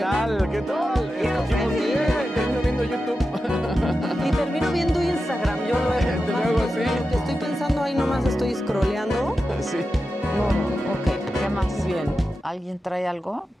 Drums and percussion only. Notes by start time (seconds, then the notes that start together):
0.11 closed hi-hat
0.26 closed hi-hat
0.39 kick, closed hi-hat
0.54 closed hi-hat
0.67 closed hi-hat
0.82 closed hi-hat
0.95 kick, snare
1.10 closed hi-hat
1.24 open hi-hat
1.39 closed hi-hat
1.52 kick, closed hi-hat
1.68 closed hi-hat
1.79 closed hi-hat
1.95 closed hi-hat
2.08 kick, snare
2.22 closed hi-hat
2.36 closed hi-hat
2.51 closed hi-hat
2.64 kick, closed hi-hat
2.79 closed hi-hat
2.92 closed hi-hat
3.07 closed hi-hat
3.20 kick, snare
3.35 closed hi-hat
3.49 closed hi-hat
3.64 closed hi-hat
3.76 kick, closed hi-hat
3.91 snare, closed hi-hat
4.03 closed hi-hat
4.19 closed hi-hat
4.33 kick, snare
4.46 closed hi-hat
4.60 closed hi-hat
4.76 closed hi-hat
4.89 kick, closed hi-hat
5.03 closed hi-hat
5.16 closed hi-hat
5.32 closed hi-hat
5.44 kick, snare
5.59 closed hi-hat
5.73 open hi-hat
5.88 closed hi-hat
6.01 kick, closed hi-hat
6.16 snare, closed hi-hat
6.28 closed hi-hat
6.43 closed hi-hat
6.57 kick, snare
6.71 closed hi-hat
6.85 closed hi-hat
7.00 closed hi-hat
7.13 kick, closed hi-hat
7.28 closed hi-hat
7.41 closed hi-hat
7.56 closed hi-hat
7.69 kick, snare
7.83 closed hi-hat
7.98 open hi-hat
8.13 closed hi-hat
8.26 kick, closed hi-hat
8.41 snare, closed hi-hat
8.53 closed hi-hat
8.69 closed hi-hat
8.82 kick, snare
8.97 closed hi-hat
9.10 closed hi-hat
9.25 closed hi-hat
9.38 kick, closed hi-hat
9.53 closed hi-hat
9.66 closed hi-hat
9.81 closed hi-hat
9.94 kick, snare
10.08 closed hi-hat
10.23 open hi-hat
10.37 closed hi-hat
10.50 kick, closed hi-hat
10.66 snare, closed hi-hat
10.78 closed hi-hat
10.93 closed hi-hat
11.07 kick, snare
11.21 closed hi-hat
11.34 closed hi-hat
11.49 closed hi-hat
11.62 kick, closed hi-hat
11.77 closed hi-hat
11.90 closed hi-hat
12.05 closed hi-hat
12.19 kick, snare
12.32 closed hi-hat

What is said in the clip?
tal? ¿Qué tal? No, Escogimos bien. Termino viendo YouTube. Y termino viendo Instagram, yo luego. Te luego, que sí. en Lo que estoy pensando ahí nomás estoy scrolleando. sí. No, no, no, ok. ¿Qué más? Muy bien. ¿Alguien trae algo?